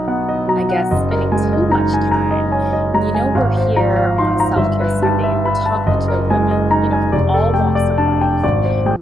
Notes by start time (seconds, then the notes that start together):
Already playing: B1 F#3 D#4 A#4 D#5 F#5 A#5
0.08 B3 F#5
0.29 D#5
0.48 F#3 A#5
0.69 F#5
0.91 F#1 D#5
1.11 A#4
1.32 G#3 G#5
1.53 D#5
1.71 D#4 A#5
1.94 G#5
2.11 A#5
2.31 D#5
2.52 C#4 G#5
2.73 D#5
2.94 G#3 A#5
3.15 G#5
3.35 G#1 F5
3.57 C5
3.76 F3 A#5
3.96 F5
4.18 D#4 C6
4.40 A#5
4.56 G1 E5
4.80 B4
5.02 G3 A5
5.23 E5
5.45 B5
5.66 A5
5.87 F#1 D#5
6.08 A#4
6.30 G#3 G#5
6.51 D#5
6.71 D#4 A#5
6.93 G#5
7.12 F1 D5
7.34 A4
7.53 A3 G5
7.75 D5
7.98 D4 A5
8.21 G5
8.43 G#1 D5
8.65 C5
8.86 G#3 G5